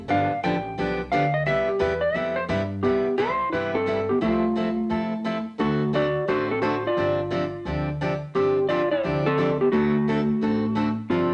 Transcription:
0.08 G1 D3 F3 B3 D4 G4 F5
0.32 muted upright bass stroke
0.43 A1 D3 F3 B3 D4 G4 G5
0.78 B1 D3 F3 B3 D4 G4
1.12 D2 D3 F3 B3 D4 G4 F5
1.34 D#5
1.46 C2 C3 G3 B3 E4 G4 E5
1.68 G4
1.79 E2 C3 G3 B3 E4 G4 B4
2.01 D5
2.14 F2 C3 G3 B3 E4 G4 E5
2.36 C5
2.48 G2 C3 G3 B3 E4 G4
2.83 C2 C3 G3 B3 E4 G4
3.18 C3 G3 B3 E4 G4 C5
3.53 G2 C3 G3 B3 E4 G4 B4
3.74 C4 A4
3.86 C3 G3 B3 E4 G4
4.09 B3 G4
4.21 C2 C3 F3 A3 C4 E4 F4 A4
4.56 C3 F3 C4 E4 A4
4.89 F2 C3 F3 C4 E4 A4
5.02 E4
5.24 C3 F3 C4 E4 A4
5.58 D2 D3 A3 C4 F#4 A4
5.93 D3 A3 C4 F#4 A4 D5
6.28 A1 D3 A3 C4 F#4 A4 C5
6.51 C4 A4
6.62 D3 A3 C4 F#4 A4 C5
6.87 F4 D5
6.97 G1 C3 F3 C4 D4 G4
7.31 C3 F3 C4 D4 G4
7.65 D2 C3 F3 C4 D4 G4
8.01 C3 F3 C4 D4 G4
8.35 G1 C3 F3 C4 D4 G4
8.69 C3 F3 C4 D4 F4 G4 D5
8.91 E4 C5
9.03 D2 C3 F3 C4 D4 G4
9.26 C4 A4
9.37 C3 F3 C4 D4 G4
9.61 B3 G4
9.72 D2 D3 A3 C4 F#4 A4
10.08 D3 A3 C4 F#4 A4
10.41 A1 D3 A3 C4 F#4 A4
10.75 D3 A3 C4 F#4 A4
11.10 G1 C3 F3 C4 D4 F4 G4

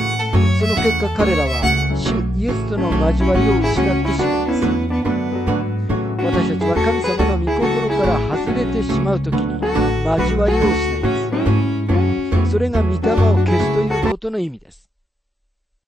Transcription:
Already playing: A2 C#3 E3 F#3 A3 C#4 E4 F#4 F#5
0.19 A4
0.33 F#2 C#3 E3 A3 C#4 F#4 C#5
0.62 E5
0.76 E2 C#3 E3 A3 C#4 F#4 F#5
1.04 A4
1.18 D2 C#3 E3 A3 C#4 F#4 C#5
1.47 E5
1.62 C#2 C#3 E3 A3 C#4 F#4 F#5
1.89 E3 F#3 A3 C#4 E4
2.05 B1 C#3 E3 A3 C#4 F#4
2.47 A1 C#3 E3 A3 C#4 F#4
2.76 E3 F#3 A3 C#4 E4
2.90 B1 C#3 E3 A3 C#4 F#4
3.20 C#4 E4
3.34 A1 C#3 E3 A3 C#4 F#4
3.62 E4 G#4
3.76 C#2 C#3 E3 A3 C#4 F#4
4.05 C#4 E4
4.18 D2 D3 F#3 A3 D4 F#4 B4
4.48 B3 C#4 E4
4.61 E2 D3 F#3 A3 D4 F#4 B4
4.90 B3 D4
5.04 F#2 D3 F#3 A3 B3 D4 F#4 B4
5.31 F#3 B3 D4 F#4 A4
5.46 G#2 D3 F#3 A3 D4 F#4 B4
5.89 A2 C#3 E3 F#3 A3 C#4 E4 F#4
6.19 C#4 D4 F#4
6.32 F#2 C#3 E3 A3 C#4 F#4
6.61 E4 G#4
6.75 E2 C#3 E3 A3 C#4 F#4 A4
7.03 G#4 B4
7.19 D2 C#3 E3 A3 C#4 F#4 A4
7.47 E4 G#4
7.60 C#2 C#3 E3 F#3 A3 C#4 E4 F#4 A4
7.89 E4 G#4
8.03 A1 C#3 E3 A3 C#4 F#4
8.32 D4 F#4, muted upright bass stroke
8.47 B1 C#3 E3 A3 C#4 F#4
8.89 C#2 C#3 E3 A3 C#4 F#4
9.32 D2 D3 F#3 A3 D4 F#4 B4
9.60 F#3 A3 B3 D4 F#4 A4
9.75 A1 D3 F#3 A3 D4 F#4 B4
10.18 B1 D3 F#3 A3 D4 F#4 B4
10.47 F#4 A4
10.60 D2 D3 F#3 A3 D4 F#4 B4
11.03 A2 C#3 E3 A3 C#4 F#4
11.31 F#3 A3 C#4 E4 F#4
11.46 G#2 C#3 E3 A3 C#4 F#4
11.88 F#2 C#3 E3 A3 C#4 F#4
12.17 muted upright bass stroke
12.32 F2 C#3 E3 A3 C#4 F#4
12.39 B3 E4
12.74 E2 C#3 E3 A3 C#4 F#4
13.02 F#3 A3 C#4 D4 E4 F#4
13.17 F#2 C#3 E3 A3 C#4 F#4
13.36 D4 F#4
13.46 E4 G#4
13.59 C#2 C#3 E3 A3 C#4 F#4
13.89 F#4 A4
14.02 E2 C#3 E3 A3 C#4 F#4 B4

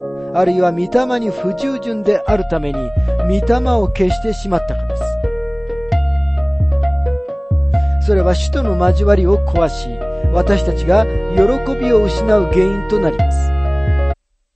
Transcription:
Already playing: C#2 C#3 F4 G#4
0.01 C#5
0.47 A#4 F5
0.92 D#5
1.26 C#5
1.37 D#5
1.60 C#5
2.06 C#5
2.28 D#1 F5
2.74 D#5
2.97 A#1
3.08 C#5
3.19 D#5
3.42 A#4
3.65 D#2 C#5
3.76 A#1
3.87 D#1
4.10 D#1 F5
4.55 D#5
4.67 A#1
4.90 C#5
5.01 D#5
5.24 D#1 A#4
5.69 A#4
5.92 C#2 F5
6.37 D#5
6.60 C#2
6.72 C#5
6.83 F5
7.06 B4
7.28 C#5
7.51 C#2
7.74 C#2 F5
8.19 D#5
8.53 C#5
8.65 D#5
8.87 C#2 C#5
9.33 C#5
9.55 D#1 D#3 D#4 F#4 A#4 F5
10.01 D#5
10.24 A#1
10.35 C#5
10.47 D#5
10.69 A#4
10.92 D#2 C#5
11.03 A#1
11.15 D#1
11.37 D#1 F5
11.83 D#5
11.94 A#1
12.17 C#5
12.28 D#5
12.51 D#1 A#4
12.97 A#4
13.19 C#2 C#3 C#4 F4 G#4 F5
13.65 D#5
13.87 C#2
13.99 C#5
14.10 F5

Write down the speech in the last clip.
あるいは御霊に不従順であるために、御霊を消してしまったかです。それは首都の交わりを壊し、私たちが喜びを失う原因となります。